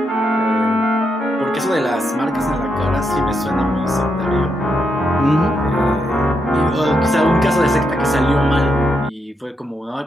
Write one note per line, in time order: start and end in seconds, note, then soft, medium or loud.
0.07 1.03 A3 medium
0.07 1.03 A4 medium
0.07 0.10 F5 medium
0.14 0.20 F#5 medium
0.21 0.35 F5 medium
0.44 0.67 F#5 loud
0.81 0.97 F5 medium
1.00 1.16 D#5 medium
1.19 1.42 C#4 medium
1.19 1.35 A#4 medium
1.19 2.17 C#5 medium
1.37 1.53 G#4 medium
1.56 1.79 C4 medium
1.56 1.72 F#4 medium
1.75 1.91 F4 medium
1.93 2.18 A#3 medium
1.93 2.10 D#4 medium
2.12 2.29 C#4 medium
2.30 2.54 F1 medium
2.30 2.54 F2 medium
2.30 3.28 G#3 medium
2.30 2.54 C4 medium
2.69 2.93 F#1 medium
2.69 2.93 F#2 medium
2.69 2.93 F#4 medium
3.06 3.30 G#1 medium
3.06 3.30 G#2 medium
3.06 3.23 F4 medium
3.27 3.43 D#4 medium
3.46 3.69 A#1 medium
3.46 3.69 A#2 medium
3.46 4.42 F#3 medium
3.46 3.69 C#4 medium
3.83 4.06 C2 medium
3.83 4.06 C3 medium
3.83 4.06 D#4 medium
4.21 4.44 C#2 medium
4.21 4.44 C#3 medium
4.21 4.44 F4 medium
4.58 4.81 C2 medium
4.58 4.81 C3 medium
4.58 5.55 G#3 medium
4.58 5.54 D#4 medium
4.95 5.18 F2 medium
4.95 5.19 F3 medium
5.33 5.49 D#2 medium
5.33 5.49 D#3 medium
5.52 5.68 C#2 medium
5.52 5.68 C#3 medium
5.69 5.93 C2 medium
5.69 5.93 C3 medium
5.69 5.93 A3 medium
5.69 5.93 F4 medium
6.08 6.31 C#2 medium
6.08 6.31 C#3 medium
6.08 6.31 A#3 medium
6.08 6.31 F#4 medium
6.44 6.68 D#2 medium
6.44 6.68 D#3 medium
6.44 6.68 C4 medium
6.44 6.68 F4 medium
6.82 7.05 D#2 medium
6.82 7.06 D#3 medium
6.82 7.79 A3 medium
6.82 7.05 C4 medium
6.82 7.79 C5 medium
7.20 7.43 C#2 medium
7.20 7.43 C#3 medium
7.20 7.43 F#4 medium
7.57 7.80 C2 medium
7.57 7.80 C3 medium
7.57 7.73 F4 medium
7.76 7.92 D#4 medium
7.95 8.93 C#2 medium
7.95 8.94 C#3 medium
7.95 8.12 A#3 medium
7.95 8.19 C#4 medium
7.95 8.93 A#4 medium
8.15 8.31 C4 medium
8.34 8.50 C#4 medium
8.34 8.58 D#4 medium
8.51 8.68 C4 medium
8.72 8.88 A#3 medium
8.72 8.95 F4 medium
8.91 9.07 G#3 medium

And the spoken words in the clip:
Eh, porque eso de las marcas en la cara sí me suena muy sectario. eh, y o quizá un caso de secta que salió mal y fue como, ay,